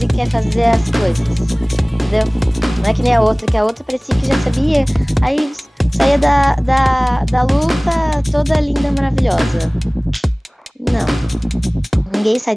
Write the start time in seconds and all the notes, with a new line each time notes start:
Already playing: A#1
0.01 closed hi-hat
0.10 kick, closed hi-hat
0.31 closed hi-hat
0.52 closed hi-hat
0.73 A#1, kick, snare, open hi-hat
0.86 shaker
0.94 snare, clap, closed hi-hat
1.15 closed hi-hat, shaker
1.37 closed hi-hat
1.49 shaker
1.70 closed hi-hat, shaker
1.79 kick, closed hi-hat
2.00 snare, closed hi-hat
2.21 closed hi-hat
2.42 A#1, kick, open hi-hat
2.55 shaker
2.63 snare, clap, closed hi-hat
2.85 closed hi-hat, shaker
3.06 closed hi-hat
3.27 G#1
3.39 closed hi-hat
3.48 kick, closed hi-hat
3.69 closed hi-hat
3.90 closed hi-hat
4.11 A#1, kick, snare, open hi-hat
4.24 shaker
4.32 B1, snare, clap, closed hi-hat
4.53 G#1, closed hi-hat, shaker
4.75 closed hi-hat
4.87 closed hi-hat, shaker
4.96 kick
5.08 closed hi-hat, shaker
5.17 G#1, kick, closed hi-hat
5.38 snare, closed hi-hat
5.59 closed hi-hat
5.80 A#1, kick, open hi-hat
5.93 shaker
6.01 snare, clap, closed hi-hat
6.22 closed hi-hat, shaker
6.43 closed hi-hat
6.77 closed hi-hat
6.86 kick, closed hi-hat
7.07 closed hi-hat
7.28 closed hi-hat
7.49 A#1, kick, snare, open hi-hat
7.62 shaker
7.70 snare, clap, closed hi-hat
7.91 closed hi-hat, shaker
8.12 closed hi-hat
8.25 shaker
8.46 closed hi-hat, shaker
8.55 kick, closed hi-hat
8.76 snare, closed hi-hat
8.97 closed hi-hat
9.18 A#1, kick, open hi-hat
9.31 shaker
9.39 snare, clap, closed hi-hat
9.60 closed hi-hat, shaker
9.81 closed hi-hat
10.03 G#1
10.15 closed hi-hat
10.24 kick, closed hi-hat
10.45 closed hi-hat
10.66 closed hi-hat
10.87 A#1, kick, snare, open hi-hat
11.00 shaker
11.08 snare, clap, closed hi-hat
11.30 closed hi-hat, shaker
11.42 closed hi-hat
11.51 B1, closed hi-hat
11.63 closed hi-hat, shaker
11.72 G#1
11.84 closed hi-hat, shaker
11.93 G#1, kick, closed hi-hat
12.14 snare, closed hi-hat
12.35 closed hi-hat